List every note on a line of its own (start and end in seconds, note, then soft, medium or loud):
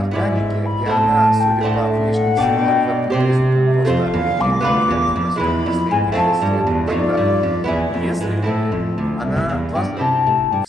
0.00 0.12 G2 medium
0.00 0.15 G2 medium
0.00 0.10 B3 soft
0.00 0.12 F4 soft
0.00 0.13 D5 soft
0.11 0.86 B3 medium
0.11 0.86 E4 soft
0.11 0.87 D5 soft
0.15 0.86 G#2 medium
0.15 0.89 G#2 medium
0.15 0.24 E5 medium
0.23 0.31 D5 medium
0.29 0.67 E5 medium
0.65 0.92 B5 medium
0.86 1.60 A3 soft
0.86 1.61 E4 soft
0.86 1.62 C5 soft
0.90 1.63 A2 medium
0.90 1.61 A2 medium
0.90 1.41 A5 loud
1.40 1.63 G5 medium
1.61 2.38 A2 medium
1.61 2.35 A3 medium
1.61 2.36 D4 medium
1.61 2.37 C5 medium
1.61 1.70 F#5 medium
1.65 2.36 A2 medium
1.88 2.15 E5 medium
2.14 2.41 F#5 medium
2.37 3.12 B2 medium
2.37 3.10 B2 medium
2.37 3.10 D4 soft
2.37 3.11 D5 soft
2.37 2.91 G5 loud
2.89 3.14 D5 medium
3.10 3.85 C3 medium
3.10 3.87 C3 medium
3.10 3.85 G4 medium
3.10 3.86 C5 medium
3.64 3.87 E5 medium
3.85 3.97 F2 medium
3.85 4.12 A3 medium
3.85 4.61 F4 medium
3.85 4.62 C5 medium
3.85 4.42 F5 loud
3.89 4.12 F2 medium
4.14 4.37 E2 medium
4.14 4.22 E2 medium
4.40 4.64 C2 medium
4.40 5.40 D6 loud
4.60 5.36 B3 medium
4.60 5.37 F4 medium
4.60 5.38 B4 medium
4.65 4.92 D2 medium
4.65 4.88 D2 medium
4.90 5.15 E2 medium
4.90 5.13 E2 medium
5.15 5.23 F2 medium
5.15 5.38 F2 medium
5.36 5.63 G#3 medium
5.36 6.12 E4 medium
5.36 6.13 B4 medium
5.40 5.67 E2 medium
5.40 5.63 E2 medium
5.40 5.90 B5 loud
5.66 5.90 F2 medium
5.66 5.89 F2 medium
5.91 5.99 G#2 medium
5.91 6.14 G#2 medium
5.91 5.97 G#5 medium
6.12 6.39 F2 medium
6.12 6.38 A3 medium
6.12 6.39 C4 medium
6.12 6.89 F4 medium
6.16 6.24 F2 medium
6.16 6.66 A5 medium
6.41 6.66 G2 medium
6.41 6.64 G2 medium
6.67 6.89 E2 medium
6.67 6.92 E2 medium
6.87 7.14 A3 medium
6.87 7.64 D#4 soft
6.87 7.65 F4 medium
6.92 7.00 F2 medium
6.92 7.15 F2 medium
6.92 7.69 D5 loud
7.17 7.40 G2 medium
7.17 7.44 G2 medium
7.43 7.68 F2 medium
7.43 7.66 F2 medium
7.64 7.91 B3 medium
7.64 8.42 E4 medium
7.64 8.43 G#4 medium
7.64 8.19 E5 medium
7.68 7.91 E2 medium
7.68 7.94 E2 medium
7.94 8.17 F2 medium
7.94 8.19 F2 medium
8.19 8.48 G#2 medium
8.19 8.44 G#2 medium
8.19 8.25 B4 medium
8.42 8.73 A2 medium
8.42 9.95 C4 soft
8.42 9.96 E4 soft
8.42 9.22 A4 medium
8.42 9.97 A4 soft
8.47 8.70 A2 soft
8.72 8.95 F2 medium
8.72 8.97 F2 medium
8.98 9.21 D2 medium
8.98 9.23 D2 medium
9.23 9.49 C2 medium
9.23 9.47 E5 medium
9.49 9.73 E2 medium
9.49 9.75 E2 medium
9.49 9.55 F5 medium
9.74 9.98 G2 soft
9.74 9.83 G2 medium
9.74 9.80 G5 medium
9.97 10.65 C4 soft
9.97 10.65 E4 soft
9.97 10.65 G4 soft
9.97 10.52 A5 medium
10.01 10.25 C3 medium
10.01 10.24 C3 soft
10.26 10.49 A2 soft
10.26 10.50 A2 soft
10.51 10.65 G2 medium
10.51 10.65 G2 soft
10.51 10.65 G5 medium